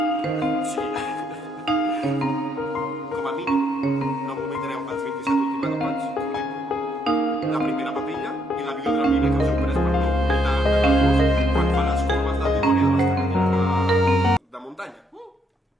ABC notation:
X:1
M:5/4
L:1/8
Q:1/4=167
K:Fphr
V:1 name="Grand piano"
z2 f z A a z3 f | z2 b z B c' z B z b | z2 b z B c' z B z b | z2 f z A a z A z f |
z2 f z A a z A z f | [K:Db] f z e z A f z A z e | f z e z A f z A z e | b z g z B b z B z g |]
V:2 name="Soprano saxophone"
z8 z2 | z8 z2 | z8 z2 | z8 z2 |
z8 z2 | [K:Db] c8- c2- | c8- c z | B8- B2 |]
V:3 name="Marimba"
z c C z6 E | z d C z6 D | z d C z6 D | z c C z6 E |
z c C z6 E | [K:Db] D z B C z3 A z2 | D z B C z3 A z2 | D z c C z3 B C z |]
V:4 name="Grand piano" clef=bass
z E, z8 | z D, z8 | z D, z8 | z E, z6 z B, |
z E, z6 z B, | [K:Db] z D, z2 F, z4 A, | z D, z2 F, z4 A, | z D, z2 G, z4 B, |]
V:5 name="Double bass" clef=bass
z8 z2 | z8 z2 | z8 z2 | z8 z2 |
z8 z2 | [K:Db] D,,8- D,,2- | D,,8- D,,2 | G,,8- G,,2 |]